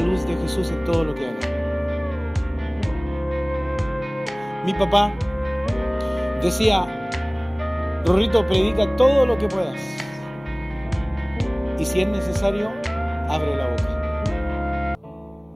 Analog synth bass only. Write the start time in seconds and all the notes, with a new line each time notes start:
0.00 C2
0.94 D#2
1.42 D#2
2.36 D2
2.84 C#2
3.79 A#1
4.75 A#1
5.22 C#2
5.69 C2
6.65 D#2
7.14 D#2
8.08 D2
8.55 C#2
9.52 A#1
10.47 A#1
10.93 C#2
11.41 C2
12.36 D#2
12.85 D#2
13.79 D2
14.27 C#2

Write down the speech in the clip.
luz de Jesús en todo lo que haga. Mi papá decía, Rorrito, predica todo lo que puedas. Y si es necesario, abre la boca.